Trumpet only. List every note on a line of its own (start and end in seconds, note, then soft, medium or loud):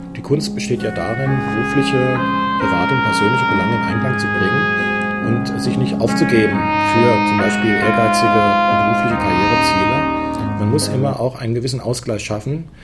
0.79 1.29 F#4 medium
1.27 2.17 G#4 medium
2.16 2.62 C5 medium
2.60 3.90 A#4 medium
3.90 5.61 G#4 medium
6.08 6.50 C#4 medium
6.53 7.41 D#4 medium
7.39 7.83 F#4 medium
7.82 9.10 F4 medium
9.11 10.78 D#4 medium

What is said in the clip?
Die Kunst besteht ja darin, berufliche, private und persönliche Belange in Einklang zu bringen und sich nicht aufzugeben für zum Beispiel ehrgeizige berufliche Karriereziele. Man muss immer auch einen gewissen Ausgleich schaffen.